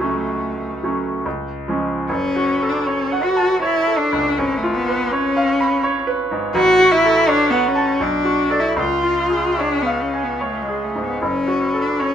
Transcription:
Already playing: C#2 A3
0.00 F#3 A3 C#4
0.83 F#3 A3 C#4
1.26 C#2
1.68 F3 G#3 C#4
2.09 F#1 C#4
2.36 F#4
2.62 A4
2.69 D4
2.87 C#4 C#5
3.12 F#5
3.23 F#4
3.37 A5
3.62 E4 C#5
3.87 A4
3.99 D4
4.13 C#2
4.38 G#1 C#4
4.57 A3
4.63 F4
4.73 B3
4.88 B4
5.11 C#4 C#5
5.37 F5
5.60 B5
5.83 C#5
6.07 B4
6.31 G#2
6.55 A1 F#4
6.79 F#4
6.92 E4
7.05 A4
7.28 D4 C#5
7.50 B3 F#5
7.68 C#4
7.75 A5
8.00 B1 D4
8.25 F#4
8.50 A4 D5
8.60 E4
8.76 C#2 F4
9.03 F4
9.30 G#4
9.58 D4 C#5
9.82 B3 F5
10.02 C#4
10.14 G#5
10.23 B3
10.41 A3 C#5
10.62 G#3
10.68 G#4
10.83 A3
10.95 G#2
11.05 B3
11.22 F#1 C#4
11.48 F#4
11.74 A4
11.81 D4
12.00 C#4 C#5

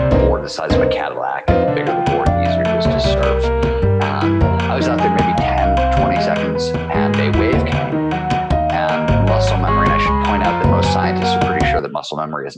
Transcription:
Already playing: D5
0.11 C2 A#3 C4 D#4 A#4 C5 D#5, low conga, high timbale
0.70 C2 A#3 C4 D#4 A#4 C5 D#5, low conga, high timbale
1.48 F2 C4 D#4 F4 C5 D#5 F5, low conga, high timbale
1.67 D3 D4, high conga
1.87 F3 F4 G5, high conga, high timbale
2.07 high conga, high timbale, low timbale
2.26 F2 D4 D5 F5, high conga
2.46 E5, high conga, high timbale
2.65 A3 A4, high conga, high timbale
2.85 C2, high conga, high timbale, low timbale
3.04 G3 G4 D5, high conga, high timbale
3.23 A#4, high conga, high timbale
3.43 A#3 A#4, high conga
3.63 high conga, high timbale, low timbale
3.82 G2 G3 G4, high conga
4.02 high conga, high timbale
4.21 E3 E4, high conga, high timbale
4.41 F2 A#3 A#4, high conga, low timbale
4.60 high timbale
4.80 D#3 D#4, high conga
4.99 G#3 G#4 G#5, high conga, high timbale
5.19 high conga, high timbale, low timbale
5.34 C2 F5, high conga
5.39 D#4 D#5 F#5
5.57 F5, high conga, high timbale
5.77 C4 C5, high conga, high timbale
5.96 E2, high conga, high timbale, low timbale
6.16 G#3 G#4 D#5, high timbale
6.36 B4, high conga, high timbale
6.55 B3 B4, high conga
6.74 high conga, high timbale, low timbale
6.94 G#2 G#3 G#4, high conga
7.14 high conga, high timbale
7.33 E2 E3 E4, high conga, high timbale
7.53 D#2 B3 B4, high conga, low timbale
7.72 high conga, high timbale
7.92 D#3 D#4, high conga
8.11 F#3 F#4 F#5, high conga, high timbale
8.30 high conga, high timbale, low timbale
8.50 D#2 D#4 D#5 F5, high conga
8.70 D#5, high conga, high timbale
8.89 A#3 A#4, high conga, high timbale
9.08 G#1, high conga, high timbale, low timbale
9.27 F#3 F#4 C#5, high timbale
9.47 high conga, high timbale
9.67 G#3 G#4 C#6, high conga
9.86 high conga, high timbale, low timbale
10.05 C#2 G#3 G#4 B5, high conga
10.25 A#5, high conga, high timbale
10.44 F2 F3 F4, high conga, high timbale
10.63 F#2 B3 B4, high conga, low timbale
10.83 G#5, high conga, high timbale
11.03 F#3 F#4, high conga
11.22 A#3 A#4 F#5, high conga, high timbale
11.41 high conga, high timbale, low timbale
11.60 C#2 F#4 F5 F#5, high conga

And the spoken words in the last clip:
board the size of a Cadillac, and bigger the board, the easier it is to surf. And I was out there maybe 10, 20 seconds, and a wave came and muscle memory. And I should point out that most scientists are pretty sure that muscle memory is